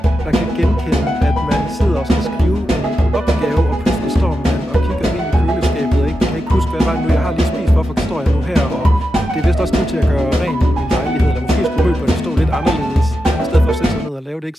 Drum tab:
HH |----p-------p---|----p-------p---|----p-------p---|----p-------p---|
SD |o-o-o-ooo-o-o-oo|o-o-o-o-o-o-o-o-|o-o-o-ooo-o-o-oo|o-o-o-ooo-o-o-oo|
BD |o-------o-------|o-------o-------|o-------o-------|o-------o-------|

HH |----p-------p---|----p-------p---|----p-------p---|----p-------p---|
SD |o-o-o-o-o-o-o-o-|o-o-o-o-o-o-o-oo|o-o-o-o-o-o-o-oo|o-o-o-o-o-o-o-oo|
BD |o-------o-------|o-------o-------|o-------o-------|o-------o-------|

HH |----p-------p---|----p-------p---|----p-------p---|----p-------p---|
SD |o-o-o-o-o-o-o-o-|o-o-o-o-o-o-o-oo|o-o-o-ooo-o-o-oo|o-o-o-ooo-o-o-o-|
BD |o-------o-------|o-------o-------|o-------o-------|o-------o-------|